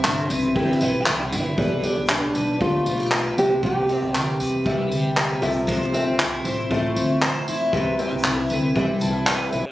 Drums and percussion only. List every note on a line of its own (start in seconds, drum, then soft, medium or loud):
0.05 clap loud
0.30 tambourine medium
0.56 kick loud
0.81 tambourine medium
1.06 clap loud
1.32 tambourine medium
1.58 kick loud
1.83 tambourine medium
2.09 clap loud
2.35 tambourine medium
2.61 kick loud
2.86 tambourine medium
3.12 clap loud
3.38 tambourine medium
3.63 kick loud
3.89 tambourine soft
4.15 clap medium
4.40 tambourine medium
4.66 kick loud
4.92 tambourine medium
5.17 clap loud
5.43 tambourine medium
5.68 kick loud
5.94 tambourine medium
6.20 clap loud
6.45 tambourine medium
6.71 kick loud
6.96 tambourine medium
7.22 clap loud
7.48 tambourine medium
7.73 kick loud
7.99 tambourine soft
8.24 clap loud
8.50 tambourine medium
8.76 kick medium
9.01 tambourine medium
9.27 clap loud
9.52 tambourine medium